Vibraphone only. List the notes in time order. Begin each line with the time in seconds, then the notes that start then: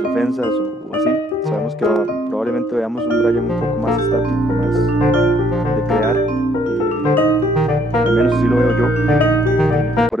0.05 C4
0.43 D#4
0.94 D#4
1.83 F4
2.08 C4
2.47 D#4
2.98 D#4
3.11 F4
3.99 G4
4.25 C4
4.63 F4
4.89 D4
5.14 F4
6.03 G4
6.28 C4
6.66 F4
6.92 D4
7.17 D#4
7.42 G4
8.06 F4
8.32 C4
8.70 D#4
8.96 D4
9.21 D#4
9.47 G4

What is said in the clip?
defensas o, así. Sabemos que probablemente veamos un Brian un poco más estático, más de crear, eh, al menos así lo veo yo. Y, por